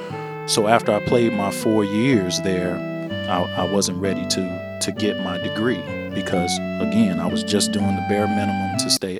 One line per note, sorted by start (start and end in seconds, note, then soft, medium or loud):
0.00 0.11 G3 medium
0.00 0.11 B4 medium
0.10 2.08 D#3 medium
0.10 0.85 A4 loud
0.60 1.08 F#3 medium
0.84 1.62 C5 loud
1.09 1.57 F#3 medium
1.09 1.57 B3 medium
1.61 2.13 B3 medium
1.61 2.15 B4 medium
2.13 3.07 E3 medium
2.13 3.08 E5 loud
2.62 3.06 G3 medium
2.62 3.06 B3 medium
3.09 5.83 G2 medium
3.09 3.75 D5 loud
3.57 4.31 D3 medium
4.04 4.46 G3 medium
4.04 4.46 B3 medium
4.04 4.92 E5 loud
4.50 4.95 G3 medium
4.96 5.38 G3 medium
4.96 5.38 B3 medium
4.96 5.89 D5 loud
5.42 5.87 D3 medium
5.87 7.76 F#2 medium
5.87 6.10 C5 loud
6.11 6.35 D5 loud
6.33 7.10 F#3 medium
6.33 6.58 F#5 loud
6.57 7.31 E5 loud
6.81 7.26 A3 medium
6.81 7.26 D4 medium
7.30 7.81 A3 medium
7.30 7.81 D5 loud
7.80 8.72 G2 loud
7.80 8.75 G5 loud
8.29 8.71 B3 medium
8.29 8.71 D4 medium
8.74 8.97 C3 loud
8.74 8.97 E5 loud